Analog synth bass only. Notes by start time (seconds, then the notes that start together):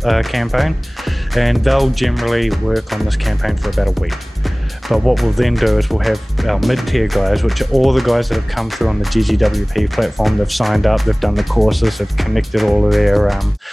0.10 D#1
0.49 D#1
0.73 D#1
1.07 D#1
1.45 A#1
1.80 D#1
2.04 D#1
2.42 D#1
2.66 D#1
3.01 G#1
3.39 D#1
3.73 G#1
3.97 G#1
4.36 G#1
4.60 G#1
4.94 G#1
5.32 D#1
5.66 G#1
5.91 G#1
6.29 G#1
6.54 G#1
6.87 D#1
7.26 A#1
7.61 D#1
7.84 D#1
8.23 D#1
8.47 D#1
8.81 D#1
9.20 A#1
9.54 D#1
9.78 D#1
10.17 D#1
10.41 D#1
10.74 G#1
11.13 D#1
11.47 G#1
11.71 G#1
12.10 G#1
12.34 G#1
12.68 G#1
13.07 D#1
13.41 G#1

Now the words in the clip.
a campaign. And they'll generally work on this campaign for about a week. But what we'll then do is we'll have our mid tier guys, which are all the guys that have come through on the GGWP platform. They've signed up, they've done the courses, they've connected all of their um,